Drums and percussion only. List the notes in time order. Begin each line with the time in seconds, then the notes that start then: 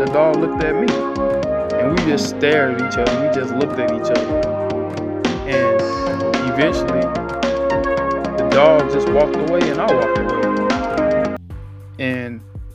0.07 kick, closed hi-hat
0.34 closed hi-hat
0.61 kick, closed hi-hat
0.88 snare, closed hi-hat
1.16 closed hi-hat
1.43 kick, closed hi-hat
1.70 closed hi-hat
1.97 snare, closed hi-hat
2.25 kick, closed hi-hat
2.52 kick, closed hi-hat
2.79 closed hi-hat
3.07 snare, closed hi-hat
3.34 closed hi-hat
3.61 kick, closed hi-hat
3.88 closed hi-hat
4.15 snare, closed hi-hat
4.43 kick, closed hi-hat
4.70 kick, closed hi-hat
4.97 kick, closed hi-hat
5.25 snare, closed hi-hat
5.52 open hi-hat
5.79 kick, closed hi-hat, crash
5.93 closed hi-hat
6.07 closed hi-hat
6.20 closed hi-hat
6.34 snare, closed hi-hat
6.47 closed hi-hat
6.61 closed hi-hat
6.75 closed hi-hat
6.88 kick, closed hi-hat
7.02 closed hi-hat
7.15 kick, closed hi-hat
7.29 closed hi-hat
7.43 snare, closed hi-hat
7.57 closed hi-hat
7.70 closed hi-hat
7.84 closed hi-hat
7.97 kick, closed hi-hat
8.11 closed hi-hat
8.25 kick, closed hi-hat
8.38 closed hi-hat
8.52 snare, closed hi-hat
8.66 closed hi-hat
8.79 kick, closed hi-hat
8.93 closed hi-hat
9.07 closed hi-hat
9.20 closed hi-hat
9.34 closed hi-hat
9.48 closed hi-hat
9.61 snare, closed hi-hat
9.75 closed hi-hat
9.88 closed hi-hat
10.02 closed hi-hat
10.16 kick, closed hi-hat
10.29 closed hi-hat
10.43 closed hi-hat
10.57 closed hi-hat
10.70 snare, closed hi-hat
10.84 closed hi-hat
10.98 closed hi-hat
11.11 closed hi-hat
11.25 kick, closed hi-hat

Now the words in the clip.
the dog looked at me. And we just stared at each other. We just looked at each other. And eventually, the dog just walked away and I walked away. And